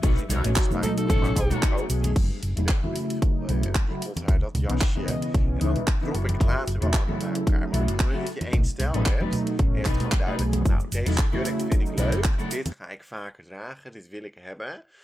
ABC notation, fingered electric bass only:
X:1
M:4/4
L:1/16
Q:"Swing 16ths" 1/4=113
K:F#dor
V:1 name="Fingered electric bass" clef=bass
B,,, z B,,, A,,, z4 A,,,2 B,,, z3 B,,,2 | F,,, z F,,, E,,, z6 B,,, F,,, z4 | C,, z C,, B,,, z4 B,,,2 C,, z3 F,,,2 | F,,, z F,,, E,,, z6 B,,, F,,, z4 |
B,,, z B,,, A,,, z4 A,,,2 B,,, z3 B,,,2 | F,,, z F,,, E,,, z6 B,,, F,,, z4 |]